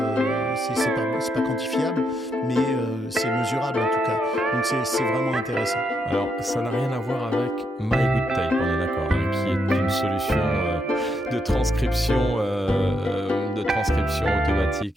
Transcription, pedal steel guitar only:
0.00 0.14 G4 medium
0.00 0.20 E5 medium
0.20 0.74 G4 medium
0.20 0.80 D5 medium
0.80 1.93 E4 medium
0.80 1.94 C5 medium
3.17 3.72 A4 medium
3.17 3.77 F5 loud
3.77 4.32 A4 medium
3.77 4.23 E5 loud
4.23 4.37 D5 loud
4.38 4.91 F4 medium
4.38 4.97 D5 medium
4.98 5.30 E4 medium
4.98 5.33 C5 medium
5.33 5.39 G4 medium
5.33 5.39 E5 loud
5.57 7.30 B4 medium
5.57 7.30 F5 medium
7.93 8.27 G4 medium
7.93 8.29 E5 loud
8.30 8.51 G4 medium
8.30 8.52 E5 medium
8.52 9.08 G4 medium
8.52 9.13 D5 medium
9.11 9.68 E4 medium
9.11 9.55 C5 medium
9.55 9.72 B4 medium
9.72 10.28 G4 medium
9.72 10.32 E5 medium
10.32 12.08 F4 medium
10.32 12.06 D5 medium
13.69 13.88 B4 medium
13.69 13.90 G5 loud
13.90 14.23 G4 medium
13.90 14.27 E5 loud
14.26 14.47 A4 medium
14.26 14.50 F5 medium
14.49 14.83 F4 medium
14.49 14.83 D5 medium

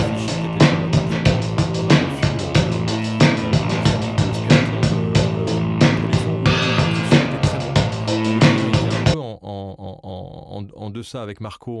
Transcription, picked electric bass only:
0.00 0.27 A1 medium
0.28 0.60 A1 medium
0.61 1.23 A1 medium
1.26 1.57 A1 medium
1.58 1.90 A1 medium
1.91 2.53 C#2 medium
2.55 2.87 A1 medium
2.88 3.19 A2 medium
3.20 3.52 A2 medium
3.53 3.84 A1 medium
3.85 4.17 A1 medium
4.17 4.49 A1 medium
4.52 4.83 A1 medium
4.83 5.14 A1 medium
5.15 5.47 A1 medium
5.48 5.79 A1 medium
5.81 6.43 A1 medium
6.46 6.77 A1 medium
6.79 7.10 A1 medium
7.11 7.73 C#2 medium
7.76 8.07 A1 medium
8.08 8.39 A2 medium
8.40 8.71 A2 medium
8.73 9.04 A1 medium
9.06 9.15 A1 medium

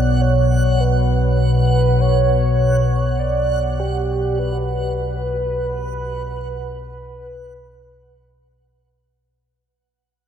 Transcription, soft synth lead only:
0.00 0.22 D5 loud
0.21 0.82 C#5 loud
0.80 1.70 B4 loud
1.70 2.02 B4 loud
2.01 3.21 C#5 loud
3.19 3.81 D5 loud
3.79 4.40 G4 medium
4.39 6.78 B4 loud
6.79 8.57 B4 loud

